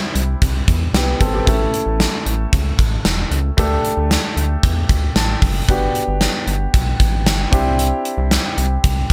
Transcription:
Already playing: grand piano G3 C4 D4 E4
0.15 analog synth bass C2, closed hi-hat
0.42 analog synth bass C2, kick, closed hi-hat
0.68 analog synth bass E2, kick, closed hi-hat
0.94 analog synth bass C2, grand piano B3 G4, snare, closed hi-hat
1.21 analog synth bass G#1, grand piano C4 A4, kick, closed hi-hat
1.34 grand piano B3 G4
1.46 analog synth bass A1, grand piano A3 C#4 E4 A4, kick, closed hi-hat
1.74 closed hi-hat
1.86 analog synth bass A1
2.00 snare, closed hi-hat
2.26 analog synth bass A1, closed hi-hat
2.53 analog synth bass C#2, kick, closed hi-hat
2.79 analog synth bass A1, kick, closed hi-hat
3.05 analog synth bass E1, snare, closed hi-hat
3.31 analog synth bass C#2, closed hi-hat
3.57 analog synth bass D2, grand piano A3 D4 G4 A4, kick, closed hi-hat
3.85 closed hi-hat
3.97 analog synth bass D2
4.11 snare, closed hi-hat
4.37 analog synth bass D2, closed hi-hat
4.63 analog synth bass E2, kick, closed hi-hat
4.89 analog synth bass D2, kick, closed hi-hat
5.15 analog synth bass A1, grand piano A5, snare, closed hi-hat
5.42 analog synth bass F#1, kick, open hi-hat
5.68 analog synth bass G1, grand piano B3 D4 F#4 G4, kick, closed hi-hat
5.95 closed hi-hat
6.08 analog synth bass G1
6.21 snare, closed hi-hat
6.47 analog synth bass G1, closed hi-hat
6.74 analog synth bass B1, kick, closed hi-hat
7.00 analog synth bass A1, kick, closed hi-hat
7.26 analog synth bass G1, snare, closed hi-hat
7.51 analog synth bass C2, grand piano C4 D4 E4 G4, kick, closed hi-hat
7.79 closed hi-hat
8.05 closed hi-hat
8.18 analog synth bass C2
8.31 snare, closed hi-hat
8.58 analog synth bass C2, closed hi-hat
8.84 analog synth bass C2, kick, closed hi-hat

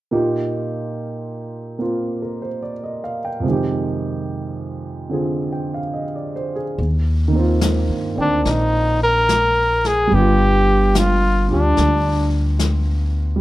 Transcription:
0.11 grand piano A#2 A#3 D#4 F4 G4
1.79 grand piano A#3 C4 F4
2.22 grand piano A#4
2.42 grand piano C5
2.63 grand piano D5
2.84 grand piano D#5
3.04 grand piano F5
3.25 grand piano G5
3.40 grand piano F2 C3
3.46 grand piano D#3 G#3
3.51 grand piano G4
5.10 grand piano D3 C4 F4 G#4
5.53 grand piano G5
5.74 grand piano F5
5.94 grand piano D#5
6.16 grand piano D5
6.36 grand piano C5
6.56 grand piano G#4
6.78 upright bass D#2, brush sweep
7.28 grand piano D#3
7.32 grand piano A#3 C4
7.39 grand piano F4
7.61 snare, hi-hat pedal
7.89 upright bass G2
8.16 upright bass D2, grand piano C4 D5 G5
8.21 flugelhorn D4
8.44 upright bass A#1, flugelhorn D4 D#4, brush sweep, snare
9.03 flugelhorn A#4
9.29 snare, hi-hat pedal
9.85 flugelhorn G#4, snare
10.07 grand piano G3
10.11 upright bass G1, grand piano B3 D4, flugelhorn G4, brush sweep
10.19 grand piano F4
10.95 flugelhorn F4, snare, hi-hat pedal
11.48 upright bass D2, grand piano D4 F4 G4
11.53 flugelhorn D4
11.77 upright bass D2, brush sweep, snare
12.59 snare, hi-hat pedal
13.36 grand piano G3

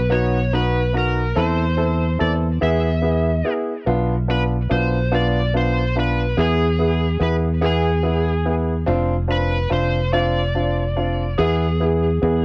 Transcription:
Already playing: fingered electric bass B1, electric slide guitar B4
0.10 grand piano B3 D#4 F#4, electric slide guitar C#5
0.53 grand piano B3 D#4 F#4, electric slide guitar B4
0.93 grand piano B3 D#4 F#4
0.98 electric slide guitar A#4
1.36 fingered electric bass E2, grand piano C4 E4 A4, electric slide guitar C5
1.77 grand piano C4 E4 A4
2.19 fingered electric bass E2, grand piano C4 E4 A4, electric slide guitar D5
2.61 fingered electric bass E2, grand piano B3 E4 G#4, electric slide guitar E5
3.02 grand piano B3 E4 G#4
3.44 grand piano B3 E4 G#4
3.86 fingered electric bass B1, grand piano B3 D4 F4
4.28 grand piano B3 D4 F4, electric slide guitar B4
4.69 fingered electric bass B1, grand piano B3 D4 F4, electric slide guitar C5
5.12 grand piano B3 D4 F4, electric slide guitar D5
5.54 grand piano B3 D4 F4, electric slide guitar C5
5.96 grand piano B3 D4 F4, electric slide guitar B4
6.37 fingered electric bass E2, grand piano B3 E4 G#4, electric slide guitar G#4
6.79 grand piano B3 E4 G#4
7.20 fingered electric bass E2, grand piano B3 E4 G#4, electric slide guitar B4
7.61 grand piano B3 E4 G#4
7.66 electric slide guitar G#4
8.03 grand piano B3 E4 G#4
8.46 grand piano B3 E4 G#4
8.86 fingered electric bass F1, grand piano C4 D4 F4
9.28 grand piano C4 D4 F4, electric slide guitar B4
9.70 fingered electric bass F1, grand piano C4 D4 F4, electric slide guitar C5
10.13 grand piano C4 D4 F4, electric slide guitar D5
10.55 grand piano C4 D4 F4
10.96 grand piano C4 D4 F4
11.38 fingered electric bass E2, grand piano B3 E4 G#4, electric slide guitar G#4
11.80 grand piano B3 E4 G#4
12.22 fingered electric bass E2, grand piano B3 E4 G#4

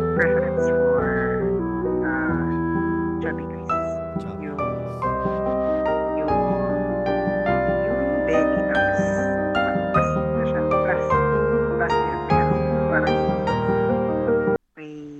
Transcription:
Already playing: grand piano E2
0.00 clarinet A4
0.17 grand piano G3, clarinet B4
0.39 clarinet C5
0.57 grand piano B3 E4, clarinet B4
0.98 grand piano B1, clarinet A4
1.40 grand piano F#3, clarinet G4
1.59 clarinet E4
1.82 grand piano B3 D#4, clarinet F#4
2.05 clarinet D#4
2.28 grand piano E2, clarinet E4
2.75 grand piano G3
3.23 grand piano B3
3.69 grand piano E4 E5 E6
4.16 grand piano G3
4.59 grand piano B2 D5 D6
5.02 grand piano C2 C5 C6, clarinet D#5
5.25 grand piano G3
5.46 grand piano C4
5.67 grand piano D#4
5.86 grand piano G4 A#4 A#5
6.08 grand piano D#4
6.28 grand piano B1 G#4 G#5, clarinet D5
6.50 grand piano G3
6.69 grand piano D4
6.90 grand piano F4
7.06 grand piano D4 G4 G5
7.27 grand piano G3
7.46 grand piano C2 F4 F5
7.68 grand piano G3
7.90 grand piano C4
8.13 grand piano D#4
8.33 grand piano C4 D#4 D#5
8.56 grand piano G3
8.75 grand piano G2 G5 G6
8.99 grand piano G3
9.18 grand piano C4
9.38 grand piano D#4
9.55 grand piano C4 F5 F6
9.75 grand piano G3
9.94 grand piano D#2 D#5 D#6, clarinet C5
10.16 grand piano G3
10.35 grand piano A#3
10.54 grand piano D#4
10.71 grand piano G4 D5 D6
10.92 grand piano A#4
11.10 grand piano D2 C5 C6, clarinet A#4
11.32 grand piano G#3
11.52 grand piano A#3
11.71 grand piano F4
11.90 grand piano G#4 A#4 A#5
12.12 grand piano F4
12.30 grand piano D#2 G#4 G#5, clarinet C5
12.50 grand piano G3
12.71 grand piano A#3
12.89 grand piano D#4
13.07 grand piano A#3 G4 G5
13.28 grand piano G3
13.47 grand piano A#2 A#4 A#5, clarinet A#4
13.69 grand piano G3
13.89 grand piano A#3, clarinet C5
14.08 grand piano D#4
14.27 grand piano A#3, clarinet A#4
14.47 grand piano G3

